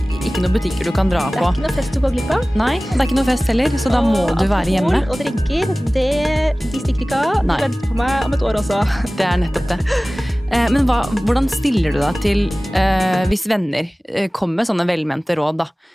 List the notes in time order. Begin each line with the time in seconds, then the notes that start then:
Already playing: B1 F#3 B3 D#4 G#4
0.10 C#4, muted conga, shaker
0.20 B3, open hi-hat, high conga, low conga, shaker
0.34 B1 D#4, cross-stick, closed hi-hat, low bongo, muted conga, high conga, shaker
0.46 D#3, kick, closed hi-hat, shaker
0.59 G#3
0.70 B1, open hi-hat, high bongo, low bongo, muted conga, high conga, shaker
0.84 G#3, closed hi-hat, shaker
0.95 G#3, kick, closed hi-hat, mid tom, muted conga, shaker
1.08 B1
1.19 B3, open hi-hat, low bongo, muted conga, low conga, shaker
1.33 G#4, cross-stick, closed hi-hat, high bongo, low bongo, high conga, shaker
1.44 F#1 D#3, kick, closed hi-hat, shaker
1.57 D#4, high bongo, muted conga, high conga
1.68 F#1 D#3, cross-stick, open hi-hat, mid tom, low conga, shaker
1.82 closed hi-hat, high bongo, muted conga, shaker
1.93 C#2 F3 C#4 G#4, kick, closed hi-hat, shaker
2.06 muted conga, shaker
2.18 B3, open hi-hat, high conga, low conga, shaker
2.31 C#2, cross-stick, closed hi-hat, mid tom, low bongo, muted conga, high conga, shaker
2.42 G#4, kick, closed hi-hat, shaker
2.66 C#2 G#3, cross-stick, open hi-hat, high bongo, low bongo, muted conga, high conga, shaker
2.80 D#4, closed hi-hat, low conga, shaker
2.91 kick, closed hi-hat, mid tom, muted conga, high conga, shaker
3.05 G#1 C#4, low bongo, shaker
3.16 open hi-hat, high bongo, muted conga, low conga, shaker
3.30 closed hi-hat, shaker
3.40 G#1 D#3, kick, closed hi-hat, low bongo, shaker
3.53 high bongo, muted conga
3.65 C#2 F4, cross-stick, open hi-hat, mid tom, low bongo, shaker
3.79 closed hi-hat, muted conga, shaker
3.90 G#1 G#3, kick, closed hi-hat, shaker
4.03 C#4, muted conga, high conga, shaker
4.14 B3, open hi-hat, low conga, shaker
4.28 G#1 D#4, cross-stick, closed hi-hat, shaker
4.39 D#3, kick, closed hi-hat, muted conga, shaker
4.53 G#3
4.63 G#1, open hi-hat, high conga, shaker
4.77 G#3, closed hi-hat, muted conga, low conga, shaker
4.88 G#3, kick, closed hi-hat, mid tom, high conga, shaker
5.02 G#1
5.13 B3, open hi-hat, muted conga, low conga, shaker
5.26 G#4, cross-stick, closed hi-hat, high conga, shaker
5.37 D#1 D#3, kick, closed hi-hat, high conga, shaker
5.51 D#4, muted conga
5.61 G#2 D#3, cross-stick, open hi-hat, mid tom, high conga, low conga, shaker
5.76 closed hi-hat, shaker
5.87 G#1, kick, closed hi-hat, shaker
6.00 muted conga, shaker
6.11 B3, open hi-hat, low conga, shaker
6.25 G#1, cross-stick, closed hi-hat, mid tom, shaker
6.36 G#4, kick, closed hi-hat, muted conga, shaker
6.60 G#1 G#3, open hi-hat, high conga, shaker
6.74 D#4, closed hi-hat, muted conga, low conga, shaker
6.85 kick, closed hi-hat, mid tom, high conga, shaker
6.98 G#1 C#4
7.10 open hi-hat, muted conga, high conga, low conga, shaker
7.23 cross-stick, closed hi-hat, shaker
7.34 D#1 G#4, kick, closed hi-hat, shaker
7.48 muted conga, high conga
7.59 G#2 D#4, cross-stick, open hi-hat, mid tom, shaker
7.72 closed hi-hat, shaker
7.83 B1 G#3, kick, closed hi-hat, shaker
7.96 C#4, muted conga, high conga, shaker
8.08 B3, open hi-hat, low conga, shaker
8.21 B1 D#4, cross-stick, closed hi-hat, shaker
8.32 D#3, kick, closed hi-hat, muted conga, shaker
8.46 G#3
8.57 B1, open hi-hat, high conga, shaker
8.70 G#3, closed hi-hat, muted conga, low conga, shaker
8.81 G#3, kick, closed hi-hat, mid tom, high conga, shaker
8.95 B1
9.06 B3, open hi-hat, muted conga, low conga, shaker
9.20 G#4, cross-stick, closed hi-hat, high conga, shaker
9.31 F#1 D#3, kick, closed hi-hat, high conga, shaker
9.44 D#4, muted conga
9.55 F#1 D#3, cross-stick, open hi-hat, mid tom, high conga, low conga, shaker
9.69 closed hi-hat, shaker
9.80 B1, kick, closed hi-hat, shaker
9.94 muted conga, shaker
10.04 B3, open hi-hat, low conga, shaker
10.18 B1, cross-stick, closed hi-hat, mid tom, shaker
10.29 G#4, kick, closed hi-hat, muted conga, shaker
10.53 B1 G#3, open hi-hat, high conga, shaker
10.67 D#4, closed hi-hat, muted conga, low conga, shaker
10.78 kick, closed hi-hat, mid tom, high conga, shaker
10.92 F#1 C#4, shaker
11.03 open hi-hat, muted conga, high conga, low conga, shaker
11.17 cross-stick, closed hi-hat, shaker
11.28 B1 G#4, kick, closed hi-hat, shaker
11.41 muted conga, high conga, shaker
11.52 B1 D#4, cross-stick, open hi-hat, mid tom, shaker
11.66 closed hi-hat, shaker
11.77 G#1 F#3 G#3 B3 D#4 G#4, kick, closed hi-hat, shaker
11.89 C#4, muted conga, high conga, shaker
12.01 B3, open hi-hat, low conga, shaker
12.15 G#1 D#4, cross-stick, closed hi-hat, low bongo, shaker
12.26 D#3, kick, closed hi-hat, muted conga, shaker
12.39 G#3
12.50 G#1, open hi-hat, high bongo, low bongo, high conga, shaker
12.64 G#3, closed hi-hat, muted conga, low conga, shaker
12.75 G#3, kick, closed hi-hat, mid tom, high conga, shaker
12.89 G#1
12.99 B3, open hi-hat, low bongo, muted conga, low conga, shaker
13.13 G#4, cross-stick, closed hi-hat, high bongo, low bongo, high conga, shaker
13.24 D#1 D#3, kick, closed hi-hat, high conga, shaker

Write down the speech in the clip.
ikke noen butikker du kan dra på. Det på. er ikke noe fest du går glipp av. Nei, det er ikke noe fest heller, så da må du være hjemme. Alkohol og drinker, det, de stikker ikke av. Nei. De venter på meg om et år også. Det er nettopp det. Eh, Men hva, hvordan stiller du deg til eh, hvis venner eh, kommer med sånne velmente råd, da?